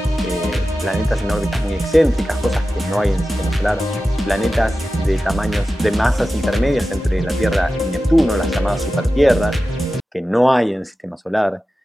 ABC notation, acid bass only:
X:1
M:4/4
L:1/16
Q:"Swing 16ths" 1/4=120
K:Cm
V:1 name="Acid bass" clef=bass
C, C,, B,,, C,, F,, D,, G,, D,, C, C,, B,,, C,, C, D,, B,,, C,, | C,, C,, C,, C,, z C,, G,, C, C, C,, C,, C,, z G,, G,, C, | C, C,, B,,, C,, F,, D,, G,, D,, C, C,, C,, C,, B,, C,, E,, C,, | C,, C, C,, C,, C,, C, E,, C,, C,, C, C,, C,, C,, C, C,, C,, |
D,, E,, C,, C,, B,,, C, C,, C, D,, C,, C,, C,, F,, C, E,, C, |]